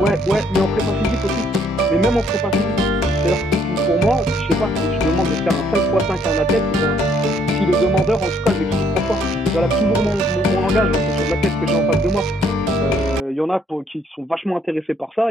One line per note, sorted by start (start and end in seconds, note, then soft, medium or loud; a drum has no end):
0.00 0.29 D5 medium
0.06 0.29 G1 loud
0.06 muted steel-string acoustic guitar stroke medium
0.06 high bongo medium
0.06 high conga soft
0.06 low conga medium
0.06 long guiro medium
0.06 claves medium
0.30 0.78 G1 medium
0.30 0.79 A#4 medium
0.30 high conga soft
0.30 low conga medium
0.54 0.79 D3 medium
0.54 0.79 G3 medium
0.54 0.79 A#3 medium
0.54 0.80 D4 medium
0.54 0.78 G4 medium
0.54 high bongo medium
0.54 low bongo medium
0.54 high conga medium
0.54 short guiro medium
0.79 1.04 G1 loud
0.79 1.04 A#3 soft
0.79 1.04 D4 soft
0.79 1.28 E4 medium
0.79 1.04 G4 medium
0.79 short guiro medium
1.04 1.40 C2 loud
1.04 1.28 C3 medium
1.04 1.29 E3 medium
1.04 1.29 G3 medium
1.04 1.29 C4 medium
1.04 1.28 E4 medium
1.04 high bongo medium
1.04 high conga soft
1.04 long guiro medium
1.04 claves medium
1.29 1.53 G3 soft
1.29 1.53 C4 soft
1.29 1.53 E4 soft
1.29 1.77 G4 medium
1.29 high bongo soft
1.29 high conga soft
1.42 1.89 C2 medium
1.53 1.77 C3 medium
1.53 1.78 E3 medium
1.53 1.78 G3 medium
1.53 1.78 C4 medium
1.53 1.76 E4 medium
1.53 high bongo medium
1.53 high conga loud
1.53 short guiro medium
1.77 2.02 G3 soft
1.77 2.03 C4 soft
1.77 2.02 E4 medium
1.77 2.03 D5 medium
1.77 high bongo soft
1.77 high conga soft
1.77 short guiro medium
1.77 claves medium
1.92 2.03 A1 medium
2.03 2.28 G1 loud
2.03 2.28 A#4 medium
2.03 muted steel-string acoustic guitar stroke medium
2.03 high bongo medium
2.03 high conga soft
2.03 long guiro medium
2.28 2.76 G1 medium
2.28 2.76 D4 medium
2.28 high conga soft
2.53 2.77 D3 medium
2.53 2.77 G3 medium
2.53 2.78 A#3 medium
2.53 2.77 D4 medium
2.53 2.76 G4 medium
2.53 high bongo medium
2.53 low bongo medium
2.53 high conga medium
2.53 short guiro medium
2.53 claves medium
2.77 3.02 G1 medium
2.77 3.02 A#3 soft
2.77 3.02 D4 medium
2.77 3.02 F4 medium
2.77 3.01 G4 soft
2.77 high bongo soft
2.77 high conga medium
2.77 short guiro medium
3.02 3.38 D2 loud
3.02 3.26 D3 medium
3.02 3.27 A3 medium
3.02 3.27 D4 medium
3.02 3.26 F4 medium
3.02 high bongo medium
3.02 high conga soft
3.02 long guiro medium
3.27 3.52 A3 soft
3.27 3.52 D4 soft
3.27 3.51 F4 medium
3.27 3.76 A4 medium
3.27 high conga soft
3.40 3.87 D2 medium
3.52 3.76 D3 medium
3.52 3.76 A3 medium
3.52 3.77 D4 medium
3.52 3.77 F4 medium
3.52 high bongo medium
3.52 high conga loud
3.52 short guiro medium
3.52 claves medium
3.76 4.02 A3 soft
3.76 4.01 D4 soft
3.76 4.01 F4 medium
3.76 4.25 D5 medium
3.76 short guiro medium
3.90 4.01 A1 medium
4.01 4.26 G1 loud
4.01 muted steel-string acoustic guitar stroke medium
4.01 high bongo medium
4.01 high conga soft
4.01 low conga medium
4.01 long guiro medium
4.01 claves medium
4.26 4.73 G1 medium
4.26 4.75 A#4 medium
4.26 high conga soft
4.26 low conga medium
4.51 4.75 D3 medium
4.51 4.75 G3 medium
4.51 4.76 A#3 medium
4.51 4.76 D4 medium
4.51 4.74 G4 medium
4.51 high bongo medium
4.51 low bongo medium
4.51 high conga medium
4.51 short guiro medium
4.76 4.99 G1 loud
4.76 5.01 A#3 soft
4.76 5.00 D4 medium
4.76 5.24 E4 medium
4.76 5.00 G4 medium
4.76 short guiro medium
5.00 5.36 C2 loud
5.00 5.25 C3 medium
5.00 5.25 E3 medium
5.00 5.25 G3 medium
5.00 5.25 C4 medium
5.00 5.24 E4 medium
5.00 high bongo medium
5.00 high conga soft
5.00 long guiro medium
5.00 claves medium
5.25 5.50 G3 soft
5.25 5.50 C4 soft
5.25 5.49 E4 medium
5.25 5.73 G4 medium
5.25 high bongo soft
5.25 high conga soft
5.38 5.85 C2 medium
5.50 5.74 C3 medium
5.50 5.74 E3 medium
5.50 5.74 G3 medium
5.50 5.74 C4 medium
5.50 5.73 E4 medium
5.50 high bongo medium
5.50 high conga medium
5.50 short guiro medium
5.75 5.99 G3 soft
5.75 5.99 C4 soft
5.75 5.99 E4 soft
5.75 5.99 D5 medium
5.75 high bongo soft
5.75 high conga soft
5.75 short guiro medium
5.75 claves medium
5.87 5.99 A1 medium
5.99 6.23 G1 loud
5.99 6.24 A#4 medium
5.99 muted steel-string acoustic guitar stroke medium
5.99 high bongo medium
5.99 high conga soft
5.99 long guiro medium
6.24 6.72 G1 medium
6.24 6.72 D4 medium
6.24 high conga soft
6.49 6.73 D3 medium
6.49 6.73 G3 medium
6.49 6.74 A#3 medium
6.49 6.74 D4 medium
6.49 6.73 G4 medium
6.49 high bongo medium
6.49 low bongo medium
6.49 high conga medium
6.49 short guiro medium
6.49 claves medium
6.74 6.98 G1 medium
6.74 6.98 A#3 soft
6.74 6.98 D4 medium
6.74 6.98 F4 medium
6.74 6.98 G4 medium
6.74 high bongo soft
6.74 high conga medium
6.74 short guiro medium
6.98 7.34 D2 loud
6.98 7.22 D3 medium
6.98 7.22 A3 medium
6.98 7.23 D4 medium
6.98 7.22 F4 medium
6.98 high bongo medium
6.98 long guiro medium
7.23 7.47 A3 soft
7.23 7.48 D4 soft
7.23 7.47 F4 soft
7.23 7.71 A4 medium
7.23 high conga soft
7.35 7.83 D2 medium
7.48 7.72 D3 medium
7.48 7.72 A3 medium
7.48 7.72 D4 medium
7.48 7.72 F4 medium
7.48 high bongo medium
7.48 high conga medium
7.48 short guiro medium
7.48 claves medium
7.73 7.98 A3 soft
7.73 7.97 D4 soft
7.73 7.97 F4 soft
7.73 8.21 D5 medium
7.73 short guiro medium
7.85 7.96 D2 medium
7.97 8.21 G1 loud
7.97 muted steel-string acoustic guitar stroke medium
7.97 high bongo medium
7.97 high conga soft
7.97 low conga medium
7.97 long guiro medium
7.97 claves medium
8.21 8.69 G1 medium
8.21 8.70 A#4 medium
8.21 high conga soft
8.47 8.71 D3 medium
8.47 8.71 G3 medium
8.47 8.71 A#3 medium
8.47 8.72 D4 medium
8.47 8.71 G4 medium
8.47 high bongo medium
8.47 low bongo medium
8.47 high conga medium
8.47 short guiro medium
8.71 8.95 G1 loud
8.71 8.97 A#3 soft
8.71 8.96 D4 medium
8.71 9.20 E4 medium
8.71 8.96 G4 medium
8.71 high conga medium
8.71 short guiro medium
8.96 9.31 C2 loud
8.96 9.20 C3 medium
8.96 9.21 E3 medium
8.96 9.21 G3 medium
8.96 9.21 C4 medium
8.96 9.20 E4 medium
8.96 high bongo medium
8.96 high conga soft
8.96 long guiro medium
8.96 claves medium
9.21 9.45 G3 soft
9.21 9.46 C4 soft
9.21 9.45 E4 soft
9.21 9.69 G4 medium
9.21 high bongo soft
9.21 high conga soft
9.33 9.80 C2 medium
9.45 9.69 C3 medium
9.45 9.70 E3 medium
9.45 9.70 G3 medium
9.45 9.70 C4 medium
9.45 9.69 E4 medium
9.45 high bongo medium
9.45 high conga medium
9.45 short guiro medium
9.70 9.95 G3 soft
9.70 9.95 C4 soft
9.70 9.94 E4 medium
9.70 9.95 D5 medium
9.70 high bongo soft
9.70 high conga soft
9.70 short guiro medium
9.70 claves medium
9.83 9.94 A1 medium
9.95 10.19 G1 loud
9.95 10.19 A#4 medium
9.95 muted steel-string acoustic guitar stroke medium
9.95 high bongo medium
9.95 high conga soft
9.95 long guiro medium
10.19 10.67 G1 medium
10.19 10.68 D4 medium
10.19 high conga soft
10.44 10.68 D3 medium
10.44 10.69 G3 medium
10.44 10.69 A#3 medium
10.44 10.69 D4 medium
10.44 10.67 G4 medium
10.44 high bongo medium
10.44 low bongo medium
10.44 high conga medium
10.44 short guiro medium
10.44 claves medium
10.68 10.93 G1 loud
10.68 10.94 A#3 soft
10.68 10.93 D4 soft
10.68 10.93 F4 medium
10.68 10.93 G4 medium
10.68 high bongo soft
10.68 high conga medium
10.68 short guiro medium
10.93 11.29 D2 loud
10.93 11.18 D3 medium
10.93 11.18 A3 medium
10.93 11.18 D4 medium
10.93 11.17 F4 medium
10.93 high bongo medium
10.93 high conga soft
10.93 long guiro medium
11.18 11.42 A3 soft
11.18 11.43 D4 soft
11.18 11.42 F4 medium
11.18 11.66 A4 medium
11.18 high conga soft
11.30 11.78 D2 medium
11.43 11.67 D3 medium
11.43 11.67 A3 medium
11.43 11.67 D4 medium
11.43 11.66 F4 medium
11.43 high bongo medium
11.43 high conga loud
11.43 short guiro medium
11.43 claves medium
11.67 11.92 A3 soft
11.67 11.92 D4 soft
11.67 11.91 F4 soft
11.67 12.16 D5 medium
11.67 short guiro medium
11.81 11.92 C2 medium
11.92 12.16 G1 loud
11.92 muted steel-string acoustic guitar stroke medium
11.92 high bongo medium
11.92 high conga soft
11.92 low conga medium
11.92 long guiro medium
11.92 claves medium
12.17 12.65 G1 medium
12.17 12.65 A#4 medium
12.17 high conga soft
12.42 12.66 D3 medium
12.42 12.66 G3 medium
12.42 12.67 A#3 medium
12.42 12.67 D4 medium
12.42 12.66 G4 medium
12.42 high bongo medium
12.42 low bongo medium
12.42 high conga medium
12.42 short guiro medium
12.67 12.91 G1 loud
12.67 12.92 A#3 soft
12.67 12.92 D4 medium
12.67 13.15 E4 medium
12.67 12.91 G4 medium
12.67 high conga medium
12.67 short guiro medium
12.92 13.20 C2 loud
12.92 13.16 C3 medium
12.92 13.16 E3 medium
12.92 13.16 G3 medium
12.92 13.16 C4 medium
12.92 13.16 E4 medium
12.92 high bongo medium
12.92 high conga soft
12.92 long guiro medium
12.92 claves medium
13.17 13.20 E4 soft
13.17 13.20 G4 medium
13.17 high bongo soft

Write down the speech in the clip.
Ouais, ouais, mais en prépa physique aussi. Mais même en prépa physique. C'est-à-dire que pour moi, je sais pas si je demande de faire un 5 x 5 à un athlète, ben, si les demandeurs, en tout cas, je lui explique pourquoi. J'adapte hmm. toujours mon, mon, langage en fonction de l'athlète que j'ai en face de moi. Euh, il y en a qui sont vachement intéressés par ça.